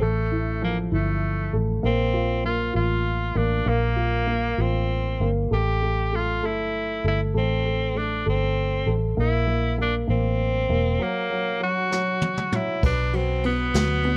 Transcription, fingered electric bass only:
0.01 A1
0.92 G1
1.53 A1
1.84 A#1
2.75 A1
3.36 A1
3.66 A#1
4.58 A1
5.20 G1
5.51 A1
6.43 G1
7.04 G1
7.35 A1
8.26 G1
8.86 A1
9.18 A#1
10.09 A1
10.69 E1
12.83 B1
13.74 D2

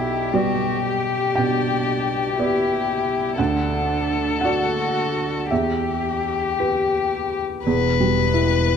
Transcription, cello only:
Already playing: E4
0.33 F#4
0.84 G4
1.36 D4
2.37 E4
3.41 D4
4.43 F#4
5.51 G4

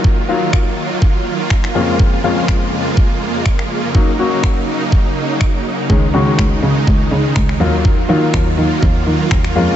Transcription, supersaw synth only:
Already playing: D#3 F#3 A#3 F4
1.75 F2 C#3 G#3
3.95 F#3 D#4
5.90 D#3 G#3 D#4
7.61 F#3 A#3 F4
9.56 C#3 G#3

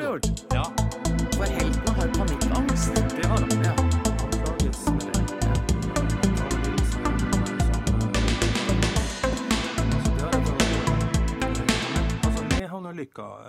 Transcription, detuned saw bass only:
0.23 A1
0.51 A1
0.78 A1
1.05 A1
1.32 A1
1.60 A1
1.87 A1
2.14 A1
2.41 A1
2.69 A1
2.96 A1
3.23 A1
3.50 A2
3.78 E2
4.05 A1
4.32 A1
4.60 A1
4.87 A1
5.14 A1
5.41 A1
5.69 A1
5.96 A1
6.23 A1
6.51 A1
6.78 A1
7.05 A1
7.32 A1
7.60 A1
7.87 A2
8.14 A1
8.42 A1
8.69 A1
8.96 A1
9.23 A1
9.51 A1
9.78 A1
10.05 A1
10.33 A1
10.60 A1
10.87 A1
11.14 A1
11.41 A1
11.69 A1
11.96 A1
12.23 A2
12.51 E2

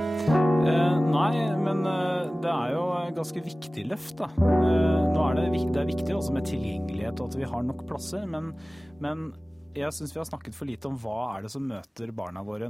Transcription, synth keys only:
0.27 D#3 A#3 C#4
0.33 F4 F#4
4.38 E2 G3
4.45 B3 D4
4.51 F#4

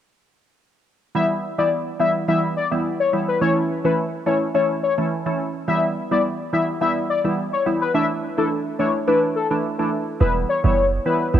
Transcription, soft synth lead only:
1.15 E5
1.59 D5
2.00 E5
2.28 E5
2.57 D5
3.00 C#5
3.28 B4
3.42 C#5
3.85 B4
4.27 C#5
4.55 C#5
4.83 C#5
5.68 E5
6.12 D5
6.53 E5
6.81 E5
7.10 D5
7.53 C#5
7.81 B4
7.94 E5
8.38 A4
8.79 C#5
9.08 B4
9.36 A4
10.21 B4
10.49 C#5
10.64 C#5
11.06 B4

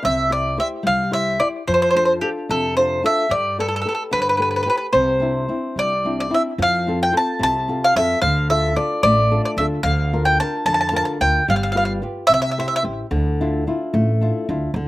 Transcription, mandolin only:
0.05 E5
0.32 D5
0.60 E5
0.87 F5
1.13 E5
1.40 D5
1.68 C5
1.74 C5
1.82 C5
1.91 C5
1.97 C5
2.05 C5
2.21 G4
2.51 A4
2.77 C5
3.06 E5
3.31 D5
3.60 A4
3.68 A4
3.76 A4
3.82 A4
3.89 A4
3.95 A4
4.13 B4
4.22 B4
4.29 B4
4.37 B4
4.42 B4
4.51 B4
4.56 B4
4.63 B4
4.70 B4
4.78 B4
4.93 C5
5.79 D5
6.20 D5
6.34 E5
6.62 F5
7.03 G5
7.17 A5
7.43 A5
7.84 F5
7.96 E5
8.22 F5
8.50 E5
8.76 D5
9.03 D5
9.45 D5
9.58 E5
9.83 F5
10.25 G5
10.40 A5
10.66 A5
10.74 A5
10.81 A5
10.89 A5
10.96 A5
11.05 A5
11.21 G5
11.50 F5
11.56 F5
11.63 F5
11.72 F5
11.77 F5
11.85 F5
12.27 E5
12.34 E5
12.42 E5
12.51 E5
12.60 E5
12.68 E5
12.76 E5

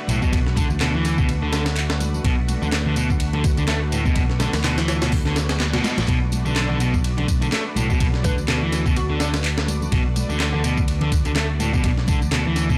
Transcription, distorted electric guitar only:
0.09 A2
0.22 B2
0.33 B2
0.57 D3
0.81 B2
0.94 E3
1.18 B2
1.42 D3
1.53 D3
2.25 B2
2.62 D3
2.86 D3
2.97 B2
3.34 D3
3.58 D3
3.68 A3
3.92 A2
4.06 B2
4.16 B2
4.40 D3
4.64 B2
4.78 E3
5.02 B2
5.26 D3
5.74 B2
5.84 B2
6.08 B2
6.46 D3
6.69 D3
6.81 B2
7.18 D3
7.42 D3
7.52 A3
7.76 A2
7.90 B2
8.00 B2
8.24 D3
8.48 B2
8.62 E3
8.86 B2
9.10 D3
9.20 D3
9.92 B2
10.30 D3
10.54 D3
10.64 B2
11.02 D3
11.26 D3
11.36 A3
11.60 A2
11.74 B2
11.84 B2
12.08 D3
12.32 B2
12.46 E3
12.69 B2

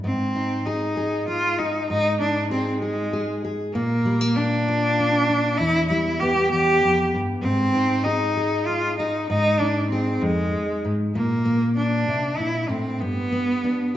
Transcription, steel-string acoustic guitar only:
0.04 G#2
0.36 D#4
0.67 G#4
0.97 G#4
1.28 D#4
1.59 G#4
1.90 G#2
2.22 D#4
2.51 G#4
2.82 G#4
3.13 G#4
3.45 G#4
3.75 A#2
4.05 G3
4.21 A#3
4.37 D4
4.68 F4
5.00 D4
5.30 F4
5.59 E2
5.90 G3
6.22 B3
6.52 E2
6.83 F2
7.14 G2
7.43 G#2
7.75 D#4
8.06 G#4
8.37 G#4
8.69 D#4
9.00 G#4
9.30 G#2
9.61 D#4
9.92 G#4
10.21 F2
10.85 G#2
11.15 A#2
11.45 A#3
11.77 D4
12.08 C3
12.39 A#2
12.69 A2
13.01 G2
13.32 B3
13.64 D4

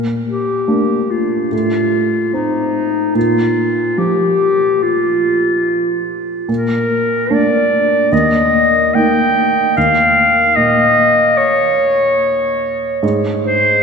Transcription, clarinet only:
0.28 G4
1.11 F4
1.53 F4
2.34 D#4
3.16 F4
3.98 G4
4.83 F4
6.50 A#4
7.33 D5
8.12 D#5
8.95 G5
9.77 F5
10.56 D#5
11.37 C#5
13.43 C5

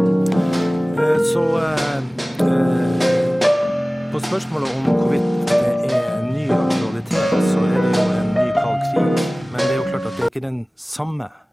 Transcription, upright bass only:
Already playing: A#1
0.94 F2
1.15 F1
2.38 A#1
3.62 F1
4.85 D#2
5.46 A#2
6.08 A#1
7.10 G1
7.32 G#1
7.94 B1
8.55 C#2
9.78 F#2

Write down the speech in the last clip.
Mm. Så eh, eh, på spørsmålet om hvorvidt det er ny aktualitet, så er det jo en ny kald krig. Men det er jo klart at det er ikke den samme